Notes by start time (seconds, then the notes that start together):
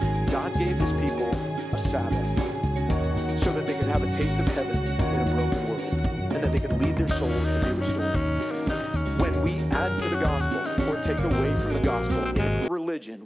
Already playing: C#3 D#3 F#3 D#4 F#4 G#4 C#5 G#5
0.01 G#1 C#4 F#4 A#4, closed hi-hat
0.14 C#4 F#4 A#4, closed hi-hat
0.27 C#4 F#4 A#4, kick, snare
0.40 muted clean electric guitar stroke, closed hi-hat
0.54 C#2, muted clean electric guitar stroke, closed hi-hat
0.67 C#4 F#4 C#5, closed hi-hat
0.79 D#2 D#3 C#4 D#4 F#4 A#4 C#5, kick, closed hi-hat
0.93 muted clean electric guitar stroke, closed hi-hat
1.06 D#2, muted clean electric guitar stroke, closed hi-hat
1.18 C#4 F#4 A#4, closed hi-hat
1.32 D#3, kick, snare
1.45 muted clean electric guitar stroke, closed hi-hat
1.58 C#4 F#4 A#4, closed hi-hat
1.71 G#2, muted clean electric guitar stroke, closed hi-hat
1.85 F#2, muted clean electric guitar stroke, kick, closed hi-hat
1.98 muted clean electric guitar stroke, closed hi-hat
2.11 G#1 C#4 F#4 A#4, closed hi-hat
2.23 C#4 F#4 A#4, closed hi-hat
2.36 C#4 F#4 A#4, kick, snare
2.50 muted clean electric guitar stroke, closed hi-hat
2.63 C#2, muted clean electric guitar stroke, closed hi-hat
2.76 C#4 F#4 C#5, closed hi-hat
2.88 D#2 D#3 C#4 D#4 F#4 A#4 C#5 F#5, kick, closed hi-hat
3.02 muted clean electric guitar stroke, closed hi-hat
3.16 D#2, muted clean electric guitar stroke, closed hi-hat
3.28 C#4 F#4 A#4, closed hi-hat
3.42 D#3, kick, snare
3.54 muted clean electric guitar stroke, closed hi-hat
3.68 C#4 F#4 A#4, closed hi-hat
3.81 G#2, muted clean electric guitar stroke, closed hi-hat
3.95 F#2, muted clean electric guitar stroke, kick, closed hi-hat
4.08 muted clean electric guitar stroke, closed hi-hat
4.21 G#1 C#4 F#4 A#4, closed hi-hat
4.34 C#4 F#4 A#4, closed hi-hat
4.47 C#4 F#4 A#4, kick, snare
4.60 muted clean electric guitar stroke, closed hi-hat
4.73 C#2, muted clean electric guitar stroke, closed hi-hat
4.86 C#4 F#4 C#5, closed hi-hat
4.98 D#2 D#3 C#4 D#4 F4 F#4 A#4 C#5, kick, closed hi-hat
5.06 F#4
5.13 muted clean electric guitar stroke, closed hi-hat
5.26 D#2, muted clean electric guitar stroke, closed hi-hat
5.38 C#4 F#4 A#4, closed hi-hat
5.52 D#3, kick, snare
5.65 muted clean electric guitar stroke, closed hi-hat
5.78 C#4 F#4 A#4, open hi-hat
5.91 D#2, muted clean electric guitar stroke, closed hi-hat
6.04 D#3, muted clean electric guitar stroke, kick, high tom
6.18 F#2, muted clean electric guitar stroke
6.30 C#4 D#4 F#4 A#4 D#5, mid tom
6.43 D#2 C#4 F#4 A#4, mid tom
6.57 muted clean electric guitar stroke, kick
6.69 C#2, muted clean electric guitar stroke, mid tom
6.82 D#2 C#4 F#4 A#4, floor tom
6.96 C#2, muted clean electric guitar stroke, floor tom
7.08 D#2 C#3 D#3 F#3 C#4 D#4 F#4 A#4 C#5, kick, crash
7.22 muted clean electric guitar stroke, closed hi-hat
7.29 C#4
7.35 D#2, muted clean electric guitar stroke, closed hi-hat
7.44 D#4 A#4
7.49 C#4 F#4, closed hi-hat
7.62 F#2 D#4, kick, snare
7.75 muted clean electric guitar stroke, closed hi-hat
7.81 C#4
7.87 F#2 C#4 F#4 A#4, closed hi-hat
7.99 D#4, muted clean electric guitar stroke, closed hi-hat
8.13 D#2 C#4, muted clean electric guitar stroke, kick, closed hi-hat
8.26 muted clean electric guitar stroke, closed hi-hat
8.40 C#4 F#4 A#4, closed hi-hat
8.51 A#3 C#4 F#4 A#4, closed hi-hat
8.66 D#3 C#4 D#4 F#4 A#4, kick, snare
8.78 muted clean electric guitar stroke, closed hi-hat
8.92 D#2 C#4, muted clean electric guitar stroke, closed hi-hat
9.06 C#2 C#4 F#4 C#5, closed hi-hat
9.19 D#2 D#3 C#4 D#4 F#4 A#4 C#5, kick, closed hi-hat
9.33 muted clean electric guitar stroke, closed hi-hat
9.45 D#2, muted clean electric guitar stroke, closed hi-hat
9.58 C#4 F#4 A#4, closed hi-hat
9.72 F#2 A#4, kick, snare
9.85 muted clean electric guitar stroke, closed hi-hat
9.98 F#2 C#4 F#4 G#4 A#4, closed hi-hat
10.10 muted clean electric guitar stroke, closed hi-hat
10.15 F#4
10.24 D#2, muted clean electric guitar stroke, kick, closed hi-hat
10.28 G#4
10.38 F#4, muted clean electric guitar stroke, closed hi-hat
10.51 C#4 F#4 A#4, closed hi-hat
10.64 C#4 D#4 F#4 A#4, snare, closed hi-hat
10.78 D#3 C#4 F#4 A#4, kick, snare
10.91 D#4, muted clean electric guitar stroke, closed hi-hat
11.04 D#2, muted clean electric guitar stroke, closed hi-hat
11.17 F#1 A#3 C#4 F#4 C#5, closed hi-hat
11.30 G#1 C3 G#3 A#3 C4 F#4 A#4 C5, kick, closed hi-hat
11.44 D#4, muted clean electric guitar stroke, closed hi-hat
11.57 G#1, muted clean electric guitar stroke, closed hi-hat
11.70 G#3 C4 F#4 A#4, closed hi-hat
11.83 A#1 A#3, kick, snare
11.95 muted clean electric guitar stroke, closed hi-hat
12.10 A#1 C4 F#4 A#4, closed hi-hat
12.22 C4, muted clean electric guitar stroke, closed hi-hat
12.36 G#1 G#3, muted clean electric guitar stroke, kick, closed hi-hat
12.49 muted clean electric guitar stroke, closed hi-hat
12.62 G#3 C4 F#4 A#4 C5, closed hi-hat